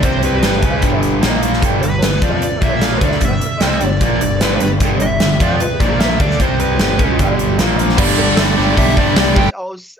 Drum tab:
CC |----------------|----------------|----------------|----------------|
HH |x-x-x-x-x-x-x-x-|x-x-x-x-x-x-x-x-|x-x-x-x-x-x-x-x-|x-x-x-x-x-x-x-x-|
SD |----oo------o--o|----o-------o--o|----oo------o---|----oo------o--o|
BD |o-----o-o-------|o-----o---o---o-|o-------o-------|o-----o---o---o-|

CC |----------------|x---------------|
HH |x-x-x-x-x-x-x-x-|----o---o---o---|
SD |----o-------o--o|----o-------oo--|
BD |o-----o-o-------|o-------o-o---o-|